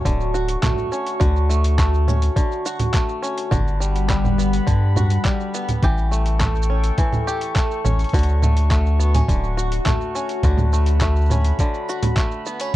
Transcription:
Already playing: A3 C#4 F#4 C#6
0.05 D1 D3, kick, closed hi-hat, shaker
0.20 shaker
0.34 F#4, shaker
0.48 closed hi-hat, shaker
0.63 A3, kick, clap, closed hi-hat, low conga, shaker
0.67 low conga
0.72 low conga
0.77 low conga, shaker
0.82 low conga
0.87 low conga
0.92 C#4, shaker
1.07 closed hi-hat, shaker
1.20 D2 D3 F#4, kick, closed hi-hat, shaker
1.36 shaker
1.49 A3, shaker
1.64 closed hi-hat, shaker
1.78 A3, kick, clap, closed hi-hat, shaker
1.94 shaker
2.08 C#4, low conga, shaker
2.22 closed hi-hat, shaker
2.36 D3, kick, closed hi-hat, shaker
2.51 shaker
2.65 F#4, shaker
2.79 closed hi-hat, low conga, shaker
2.94 A3, kick, clap, closed hi-hat, shaker
3.09 shaker
3.22 C#4, shaker
3.38 closed hi-hat, shaker
3.51 G1 D3 G3 F#4 F#5 B5, kick, closed hi-hat, low conga, shaker
3.68 shaker
3.80 G3, shaker
3.96 closed hi-hat, shaker
4.09 G3, kick, clap, closed hi-hat, shaker
4.24 low conga, shaker
4.38 B3, shaker
4.53 closed hi-hat, shaker
4.67 G2 D3, kick, closed hi-hat, shaker
4.96 F#4, low conga, shaker
5.10 closed hi-hat, shaker
5.25 G3, kick, clap, closed hi-hat, shaker
5.40 shaker
5.54 B3, shaker
5.69 closed hi-hat, low conga, shaker
5.82 A1 E3 G4 A4 G5 C#6, kick, closed hi-hat, shaker
5.97 shaker
6.11 A3, shaker
6.26 closed hi-hat, shaker
6.40 A3, kick, clap, closed hi-hat, low conga, shaker
6.55 shaker
6.62 shaker
6.70 C#4
6.84 closed hi-hat, shaker
6.98 E3, kick, closed hi-hat, shaker
7.12 low conga, shaker
7.27 G4, shaker
7.41 closed hi-hat, shaker
7.56 A3, kick, clap, closed hi-hat, shaker
7.71 shaker
7.85 A1 C#4, low conga, shaker
7.99 closed hi-hat, shaker
8.04 closed hi-hat
8.09 kick, closed hi-hat
8.13 D2 D3 F#4, closed hi-hat, shaker
8.19 closed hi-hat
8.23 closed hi-hat
8.28 shaker
8.42 A3, low conga, shaker
8.57 closed hi-hat, shaker
8.71 A3, kick, clap, closed hi-hat, shaker
8.86 shaker
9.00 B3, shaker
9.14 C#4, closed hi-hat, low conga, shaker
9.28 D1 D3, kick, closed hi-hat, shaker
9.44 shaker
9.57 F#4, shaker
9.72 closed hi-hat, shaker
9.86 A3, kick, clap, closed hi-hat, low conga, shaker
10.01 shaker
10.15 C#4, shaker
10.29 closed hi-hat, shaker
10.43 D2 D3 F#4 B5, kick, closed hi-hat, shaker
10.57 low conga, shaker
10.73 A3, shaker
10.86 closed hi-hat, shaker
11.01 A3, kick, clap, closed hi-hat, shaker
11.16 shaker
11.21 shaker
11.25 shaker
11.30 C#4, low conga, shaker
11.35 shaker
11.40 shaker
11.45 closed hi-hat, shaker
11.59 D3, kick, closed hi-hat, shaker
11.74 shaker
11.89 F#4, shaker
12.03 closed hi-hat, low conga, shaker
12.16 A3, kick, clap, closed hi-hat, shaker
12.31 shaker
12.46 B3, shaker
12.60 C#4, closed hi-hat, shaker

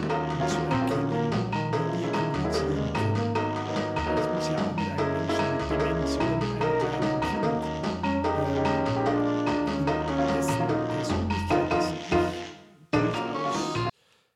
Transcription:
Already playing: D#2
0.03 low bongo
0.09 F#3 A#3 C#4 F4, cowbell, high conga, low agogo, long guiro, claves, maracas
0.30 cowbell, high conga, maracas
0.39 F#3 A#3 C#4 F4
0.50 cowbell, high conga, low timbale, low agogo, short guiro, maracas
0.70 A#1 C4, cowbell, high conga, low conga, low agogo, short guiro, claves, maracas
0.80 F#3 A#3 C#4 F4
0.91 C#4, cowbell, high conga, low conga, long guiro, maracas
1.12 A#3, high conga, low agogo, maracas
1.32 A#1 F#3, cowbell, high conga, low timbale, short guiro, maracas
1.52 D#3, high conga, low agogo, short guiro, claves, maracas
1.72 E3 G#3 A#3 C#4 E4, cowbell, high conga, low agogo, long guiro, maracas
1.87 F3
1.93 high conga, maracas
2.00 E3 G#3 A#3 C#4 E4
2.13 C#3, cowbell, high conga, low timbale, low agogo, short guiro, claves, maracas
2.34 D#2 F#3, cowbell, short guiro, maracas
2.43 G#3 A#3 C#4 E4
2.54 G3 A#3 B3 C#4, cowbell, high conga, low agogo, long guiro, maracas
2.74 G#3, high conga, maracas
2.94 G#1 A3, cowbell, high conga, low timbale, low agogo, short guiro, claves, maracas
3.15 A#3, cowbell, high conga, short guiro, maracas
3.35 F#3 A#3 B3 D#4, cowbell, high conga, low agogo, long guiro, claves, maracas
3.56 cowbell, high conga, maracas
3.65 F#3 A#3 B3 D#4
3.76 cowbell, high conga, low timbale, low agogo, short guiro, maracas
3.96 D#2, cowbell, high conga, low conga, low agogo, short guiro, claves, maracas
4.06 F#3 A#3 B3 D#4
4.17 cowbell, high conga, low conga, long guiro, maracas
4.37 high conga, low agogo, maracas
4.57 F#2, cowbell, high conga, low timbale, short guiro, maracas
4.78 high conga, low agogo, short guiro, claves, maracas
4.98 G#3 A#3 C#4 E4, cowbell, high conga, low agogo, long guiro, maracas
5.19 high conga, maracas
5.28 G#3 A#3 C#4 E4
5.39 cowbell, high conga, low timbale, low agogo, short guiro, claves, maracas
5.59 C#2, cowbell, short guiro, maracas
5.69 G#3 A#3 C#4 E4
5.79 cowbell, high conga, low agogo, long guiro, maracas
6.00 C#4, high conga, maracas
6.20 B1 E4, cowbell, high conga, low timbale, low agogo, short guiro, claves, maracas
6.41 G#4, cowbell, high conga, short guiro, maracas
6.61 F#3 A#3 C#4 D#4 A#4, cowbell, high conga, low agogo, long guiro, claves, maracas
6.81 F#4, cowbell, high conga, maracas
6.92 F#3 A#3 C#4 D#4
7.02 D#4, cowbell, high conga, low timbale, low agogo, short guiro, maracas
7.22 D#2 B3, cowbell, high conga, low conga, low agogo, short guiro, claves, maracas
7.33 F#3 A#3 C#4 D#4
7.43 A#3, cowbell, high conga, low conga, long guiro, maracas
7.63 high conga, low agogo, maracas
7.83 F2, cowbell, high conga, low timbale, short guiro, maracas
8.03 C#4, high conga, low agogo, short guiro, claves, maracas
8.24 G#3 B3 D#4 G4, cowbell, high conga, low agogo, long guiro, maracas
8.44 C#4, high conga, maracas
8.55 G#3 B3 D#4 G4
8.65 cowbell, high conga, low timbale, low agogo, short guiro, claves, maracas
8.85 A#1, cowbell, short guiro, maracas
8.95 G#3 B3 D#4 G4
9.05 G#3 A#3 D4 F4, cowbell, high conga, low agogo, long guiro, maracas
9.26 high conga, maracas
9.46 D#2, cowbell, high conga, low timbale, low agogo, short guiro, claves, maracas
9.67 C#4, cowbell, high conga, short guiro, maracas
9.87 F#3 A#3 C#4 D#4 F4, cowbell, low agogo, long guiro, claves, maracas
10.08 C#4, cowbell, high conga, maracas
10.17 F#3 A#3 C#4 F4
10.28 cowbell, high conga, low timbale, low agogo, short guiro, maracas
10.48 A#1, cowbell, high conga, low conga, low agogo, short guiro, claves, maracas
10.58 F#3 A#3 C#4 F4
10.69 D#4, cowbell, high conga, low conga, long guiro, maracas
10.89 high conga, low agogo, maracas
11.09 F1, cowbell, high conga, low timbale, short guiro, maracas
11.30 high conga, low agogo, short guiro, claves, maracas
11.50 F2 B3 D#4 F4, cowbell, low conga, high timbale, long guiro, claves, maracas
11.71 F2 B3 D#4 F4, cowbell, low conga, high timbale, long guiro, claves, maracas
12.11 F2 B3 D#4 F4, cowbell, low conga, high timbale, long guiro, claves, maracas
12.93 A#1 G#3 A#3 D4, cowbell, low conga, high timbale, long guiro, claves, maracas
13.14 A#2 F#3 A#3 C#4 F4, high bongo, high conga, high timbale, long guiro, claves, maracas
13.34 C#3 C#4, high conga, maracas
13.44 F#3 A#3 C#4 F4
13.55 D#3 D#4, high bongo, high conga, high timbale, short guiro, maracas
13.75 A#1 F3 F4, high bongo, high conga, low conga, high timbale, short guiro, claves, maracas
13.85 F#3 A#3 C#4 F4

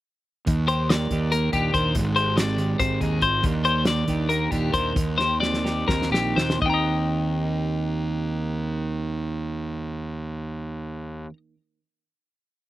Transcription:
0.46 D#2, kick, closed hi-hat
0.68 G4 C5, closed hi-hat
0.90 A#3 D5, snare, closed hi-hat
1.11 D#2 D#3 G4, kick, closed hi-hat
1.32 A#3 A#4, closed hi-hat
1.52 D#2 A#2 D4 G4, kick, closed hi-hat
1.74 D#2 A#4 C5, kick, closed hi-hat
1.95 G#1 G#2, kick, closed hi-hat
2.16 G4 C5, closed hi-hat
2.37 C4 D5, snare, closed hi-hat
2.57 D#3 G4, closed hi-hat
2.79 G#1 C4 C5, kick, snare, closed hi-hat
3.01 D#2 D#3 D#4 G#4, kick, closed hi-hat
3.22 G#1 F4 C5, kick, closed hi-hat
3.43 D#2 D#3 A#3 D4 G4, kick, closed hi-hat
3.64 G4 C5, closed hi-hat
3.85 A#3 D5, snare, closed hi-hat
4.07 D#2 D#3 G4, kick, closed hi-hat
4.29 A#3 A#4, closed hi-hat
4.51 D#2 A#2 D4 G4, kick, closed hi-hat
4.73 D#2 A#4 C5, kick, closed hi-hat
4.95 D#2, kick, closed hi-hat
5.18 G4 C5, snare
5.40 C4 D5, snare
5.54 snare
5.64 D#3 G4, snare
5.88 D#2 C4 A#4, kick, snare
6.02 snare
6.10 A#1 A#2 D#4 G4
6.14 snare
6.36 D#2 G4 C5, snare
6.50 snare
6.62 D#2 D#3 D#5, kick
6.66 C4 D#4 G5 A#5
6.70 G4 D#5

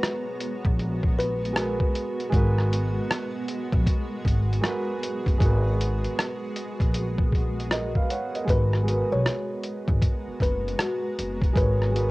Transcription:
Already playing: G#3 B3 F#4 A#4 B4 C5 C#5 A#5
0.03 cross-stick, closed hi-hat
0.40 closed hi-hat
0.65 A#1, kick
0.79 closed hi-hat
1.03 kick
1.19 B4, closed hi-hat
1.45 closed hi-hat
1.53 G#3 F#4, cross-stick
1.57 A#4 B4, closed hi-hat
1.80 kick
1.95 closed hi-hat
2.20 closed hi-hat
2.30 G#1 G#3 F#4 G#4, kick
2.34 A#4 B4, closed hi-hat
2.58 cross-stick
2.73 closed hi-hat
3.11 cross-stick, closed hi-hat
3.48 closed hi-hat
3.72 A#1, kick
3.87 kick, closed hi-hat
4.25 G#1, kick, closed hi-hat
4.53 closed hi-hat
4.61 G#3 F#4, cross-stick, closed hi-hat
4.66 A#4 B4
5.03 closed hi-hat
5.26 F#1, kick, closed hi-hat
5.38 G#1 G#3 F#4, kick, closed hi-hat
5.43 A#4 B4
5.81 closed hi-hat
6.04 closed hi-hat
6.19 cross-stick, closed hi-hat
6.56 closed hi-hat
6.80 A#1, kick, closed hi-hat
6.94 closed hi-hat
7.19 kick
7.33 kick, closed hi-hat
7.60 closed hi-hat
7.71 A#4 D#5, cross-stick, closed hi-hat
7.95 B4 F5, kick
8.10 C#5 F#5, closed hi-hat
8.35 A#4 D#5, closed hi-hat
8.45 G#1 G#3 B3 F#4 A#5, kick
8.49 A#4 B4, closed hi-hat
8.73 cross-stick
8.83 G#3 F#4
8.88 A#4 B4, closed hi-hat
9.12 B1 C#5
9.26 cross-stick, closed hi-hat
9.64 closed hi-hat
9.88 G#1, kick
10.02 kick, closed hi-hat
10.28 muted upright bass stroke
10.40 F#1 B4, kick, closed hi-hat
10.68 closed hi-hat
10.79 F#4, cross-stick, closed hi-hat
11.18 F#1, closed hi-hat
11.41 kick, closed hi-hat
11.53 G#1 G#3 F#4, kick, closed hi-hat
11.57 A#4 B4 C#5
11.82 cross-stick
11.91 G#3 F#4
11.96 A#4 B4, closed hi-hat

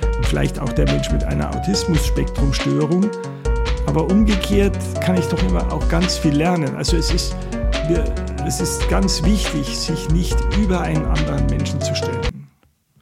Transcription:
0.02 F#1 F#2 A#4, kick, closed hi-hat
0.13 closed hi-hat
0.24 F#1 C#3 C#5, kick, clap, closed hi-hat
0.35 closed hi-hat
0.45 F#3, closed hi-hat
0.56 closed hi-hat
0.66 A#3 D5, closed hi-hat
0.77 F#1, kick
0.88 C#4 E5, clap, closed hi-hat
0.99 closed hi-hat
1.09 C#2 A#3, kick, closed hi-hat
1.20 closed hi-hat
1.31 F#3, closed hi-hat
1.42 closed hi-hat
1.52 C#3 F#5, closed hi-hat
1.63 A#1
1.74 F#2 A#4, closed hi-hat
1.79 C#2
1.85 closed hi-hat
1.95 F#1 C#3 B4, kick, clap, closed hi-hat
2.06 F#1, kick, closed hi-hat
2.17 F#3, closed hi-hat
2.27 closed hi-hat
2.38 F#1 A#3 C#5, kick, open hi-hat
2.60 C#4 C#5, clap, closed hi-hat
2.70 closed hi-hat
2.81 A#3, closed hi-hat
2.92 closed hi-hat
3.02 F#3 A#4, closed hi-hat
3.13 closed hi-hat
3.24 C#3, closed hi-hat
3.45 B1 B2 D3 B3 F#4 A#4, kick, closed hi-hat
3.56 closed hi-hat
3.67 B1 D3 B4, kick, clap, closed hi-hat
3.77 closed hi-hat
3.88 F#3, closed hi-hat
3.99 closed hi-hat
4.09 B3 C#5, closed hi-hat
4.20 B1, kick
4.31 D4 D5, clap, closed hi-hat
4.42 A#1, closed hi-hat
4.52 F#2 B3, kick, closed hi-hat
4.63 closed hi-hat
4.74 F#3, closed hi-hat
4.85 closed hi-hat
4.95 D3 E5, closed hi-hat
5.17 B2 A#4, closed hi-hat
5.27 closed hi-hat
5.38 B1 D3 B4, kick, clap, closed hi-hat
5.49 B1, kick, closed hi-hat
5.60 F#3, closed hi-hat
5.70 closed hi-hat
5.81 B1 B3 C#5, kick, open hi-hat
6.02 D4 D5, clap, closed hi-hat
6.13 closed hi-hat
6.24 B3, closed hi-hat
6.35 closed hi-hat
6.45 F#3 B4, closed hi-hat
6.56 closed hi-hat
6.67 D3, closed hi-hat
6.88 F#1 F#2 A#2 C#3 F#4 A#4, kick, closed hi-hat
6.99 closed hi-hat
7.09 F#1 C#3 C#5, kick, clap, closed hi-hat
7.20 closed hi-hat
7.31 F#3, closed hi-hat
7.42 closed hi-hat
7.52 A#3 D5, closed hi-hat
7.63 F#1, kick
7.74 C#4 E5, clap, closed hi-hat
7.85 closed hi-hat
7.95 C#2 A#3, kick, closed hi-hat
8.06 closed hi-hat
8.17 F#3, closed hi-hat
8.27 closed hi-hat
8.38 C#3 F#5, closed hi-hat
8.49 A#1
8.59 F#2 A#4, closed hi-hat
8.65 C#2
8.70 closed hi-hat
8.81 F#1 C#3 B4, kick, clap, closed hi-hat
8.92 F#1, kick, closed hi-hat
9.02 F#3, closed hi-hat
9.13 closed hi-hat
9.24 F#1 A#3 C#5, kick, open hi-hat
9.45 C#4 C#5, clap, closed hi-hat
9.56 closed hi-hat
9.67 A#3, closed hi-hat
9.77 closed hi-hat
9.88 F#3 A#4, closed hi-hat
9.99 closed hi-hat
10.09 F#1 C#3, kick, closed hi-hat
10.31 B1 B2 D3 B3 A#4, kick, closed hi-hat
10.42 closed hi-hat
10.52 B1 D3 B4, kick, clap, closed hi-hat
10.63 closed hi-hat
10.74 F#3, closed hi-hat
10.84 closed hi-hat
10.95 B3 C#5, closed hi-hat
11.06 B1, kick
11.16 D4 D5, clap, closed hi-hat
11.27 A#1, closed hi-hat
11.38 F#2 B3, kick, closed hi-hat
11.49 closed hi-hat
11.59 F#3, closed hi-hat
11.70 closed hi-hat
11.81 D3 E5, closed hi-hat
12.02 B2 A#4, closed hi-hat
12.13 closed hi-hat
12.24 B1 D3 B4, kick, clap, closed hi-hat

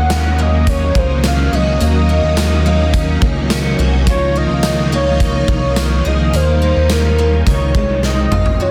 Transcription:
Already playing: D#2 D#3 F#3 A#3 C#4 D#4 F#5
0.10 C#4, snare, closed hi-hat, tambourine
0.38 A#3 D#5
0.67 C#4 C#5, kick, closed hi-hat
0.95 C#2 A#3 C5, kick
1.24 C#4 F5, snare, closed hi-hat, tambourine
1.52 C#2 F#4 D#5
1.80 D#2 A#3, closed hi-hat
2.09 A#3
2.23 D#2
2.37 C#4, snare, closed hi-hat, tambourine
2.66 A#3
2.94 C#4, kick, closed hi-hat
3.22 C#2 A#3, kick
3.50 C#4, snare, closed hi-hat, tambourine
3.79 C2 F#4
4.06 C#2 D#3 F3 A#3 D#4 C#5, kick, closed hi-hat
4.36 A#3 D#5
4.50 C#2
4.63 D#4, snare, closed hi-hat, tambourine
4.92 A#3 C#5
5.20 D#4, kick, closed hi-hat
5.48 C2 A#3, kick
5.76 D#4, snare, closed hi-hat, tambourine
6.05 C#2 G#4 D#5
6.33 D#2 G3 A#3 D#4 C5, closed hi-hat
6.62 A#3
6.76 D#2
6.90 C#4 A#4, snare, closed hi-hat, tambourine
7.18 A#3
7.46 C#2 C3 D#3 F3 D#4 C#5, kick, closed hi-hat
7.75 C2 G#3, kick
8.03 C4 D#5, snare
8.32 G#1 F4, mid tom
8.46 floor tom
8.59 B2 F#3 G#3 D#4 C#5

